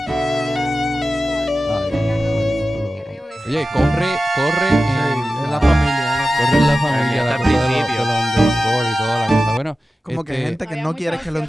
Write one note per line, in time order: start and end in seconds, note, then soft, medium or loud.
0.00 0.08 B3 medium
0.07 1.82 B1 medium
0.07 1.90 B2 medium
0.07 1.91 D3 medium
0.07 1.91 B3 medium
0.07 1.91 F#4 medium
0.07 0.57 E5 medium
0.55 1.03 F#5 medium
1.01 1.49 E5 medium
1.47 1.92 D5 medium
1.91 2.79 A1 medium
1.91 2.82 E3 medium
1.91 2.83 B3 medium
1.91 2.83 C#4 medium
1.91 2.84 E4 medium
1.91 3.27 C#5 medium
3.31 3.55 E6 medium
3.55 4.01 F5 medium
3.55 4.00 A5 medium
3.55 3.98 D6 medium
3.77 3.97 D2 medium
3.77 3.86 D3 medium
3.77 3.87 A3 medium
3.77 3.87 D4 medium
3.77 3.87 F4 medium
3.77 4.71 F5 medium
4.01 5.13 F5 medium
4.01 5.13 A5 medium
4.01 5.20 C#6 loud
4.70 4.89 A1 medium
4.70 4.79 D3 medium
4.70 4.79 A3 loud
4.70 4.80 D4 medium
4.70 4.80 F4 medium
4.70 5.61 A5 medium
5.17 5.23 D6 medium
5.23 5.30 E6 medium
5.29 5.49 D6 medium
5.50 5.55 E6 medium
5.61 5.81 D2 medium
5.61 5.70 D3 medium
5.61 5.71 F3 medium
5.61 5.71 A#3 medium
5.61 5.71 D4 medium
5.61 5.71 G#4 medium
5.61 6.50 F5 medium
5.61 5.85 G#5 medium
5.61 7.46 A#5 loud
5.61 5.85 D6 loud
5.85 6.30 G#5 medium
5.85 6.30 A#5 medium
5.85 6.17 F6 loud
6.19 6.24 D6 medium
6.29 7.19 G#5 medium
6.29 6.95 A#5 medium
6.29 6.62 F6 medium
6.53 6.72 D2 loud
6.53 6.62 D3 medium
6.53 6.62 F3 medium
6.53 6.62 A#3 medium
6.53 6.62 D4 loud
6.53 6.62 G#4 medium
6.62 6.74 E6 medium
6.75 6.85 D6 medium
6.97 7.42 F5 medium
6.97 7.30 A#5 medium
7.30 7.36 D6 medium
7.41 7.64 D#2 loud
7.41 7.54 D#3 medium
7.41 7.89 G5 medium
7.41 9.30 G5 loud
7.41 7.90 A#5 medium
7.41 7.79 D#6 loud
7.46 7.54 G3 medium
7.46 7.54 A#3 medium
7.46 7.54 D#4 medium
7.46 7.54 G4 loud
7.77 7.83 D6 medium
7.88 8.37 G5 medium
7.88 8.37 A#5 medium
7.88 8.25 D#6 medium
8.24 8.35 F6 medium
8.36 8.56 A#1 loud
8.36 8.46 D#3 medium
8.36 8.46 G3 loud
8.36 8.46 A#3 loud
8.36 8.46 D#4 loud
8.36 8.46 G4 medium
8.36 9.26 G5 medium
8.36 8.82 A#5 medium
8.36 8.69 D#6 loud
8.70 8.75 G6 medium
8.80 9.26 A#5 medium
8.80 9.13 F6 loud
9.15 9.21 D#6 medium
9.27 9.48 A1 medium
9.27 9.38 D3 medium
9.27 9.38 A3 medium
9.27 9.38 D4 medium
9.27 9.39 E4 medium
9.27 9.57 A5 loud
9.27 9.57 A5 medium
9.27 9.57 D6 loud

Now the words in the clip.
raya underscore. Ay, Emilia venimos, con los. Oye, corre, corre. Sí, en la familia, es la familia. Corre en la familia, la cosa de, lo- principio. de los underscore y toda la cosa. Bueno, Como que este, gente que no quiere que lo opciones.